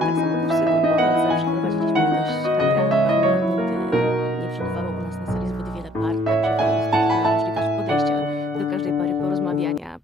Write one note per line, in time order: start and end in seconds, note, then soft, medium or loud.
0.01 0.66 E3 medium
0.01 0.51 G#5 medium
0.17 0.44 D#4 soft
0.34 0.60 B3 soft
0.50 0.77 E4 soft
0.50 0.65 E5 medium
0.67 1.29 E3 soft
0.67 0.83 E5 medium
0.83 1.09 D#4 soft
0.83 1.00 D#5 medium
0.98 1.25 B3 soft
0.98 1.31 F#5 medium
1.14 1.31 E4 soft
1.30 1.94 E3 medium
1.30 1.96 G#5 medium
1.47 1.73 C#4 soft
1.63 1.90 G#3 soft
1.80 1.96 E4 soft
1.95 2.59 D#3 medium
1.95 2.44 F#5 medium
2.12 2.38 D#4 soft
2.28 2.54 B3 soft
2.44 2.61 F#4 soft
2.44 2.58 D#5 medium
2.60 3.24 C#3 medium
2.60 2.77 D#5 medium
2.77 3.03 G#3 soft
2.77 2.94 C#5 medium
2.91 3.19 C#4 soft
2.91 3.09 E5 medium
3.08 3.26 E4 soft
3.08 3.26 D#5 medium
3.23 3.90 F#3 soft
3.23 3.58 C#5 medium
3.41 3.69 E4 soft
3.58 3.86 A#3 soft
3.58 3.91 A#4 medium
3.76 3.91 F#4 soft
3.92 4.40 B2 soft
3.92 4.47 D#4 soft
3.92 4.47 F#4 soft
3.92 4.60 A#4 medium
4.60 5.08 F#2 soft
4.60 5.28 B4 soft
5.28 5.75 B1 soft
5.95 6.25 A2 medium
6.26 6.58 A2 soft
6.26 6.43 C#5 medium
6.26 6.43 E5 medium
6.43 6.60 D5 soft
6.43 6.60 F#5 medium
6.59 6.91 A2 soft
6.59 6.91 E5 medium
6.59 6.92 G#5 medium
6.92 7.24 A2 soft
6.92 7.08 F#5 medium
6.92 7.09 A5 medium
7.10 7.25 G#5 medium
7.10 7.26 B5 medium
7.24 7.55 A2 soft
7.24 7.56 E5 medium
7.24 7.57 A5 medium
7.56 7.89 A2 soft
7.56 7.88 E5 medium
7.56 7.90 G#5 medium
7.89 8.20 D3 medium
7.89 9.47 D5 medium
7.89 9.51 F#5 medium
8.21 8.53 D3 soft
8.55 8.86 D3 soft
8.87 9.18 D3 soft
9.20 9.50 D3 soft
9.52 9.78 D3 soft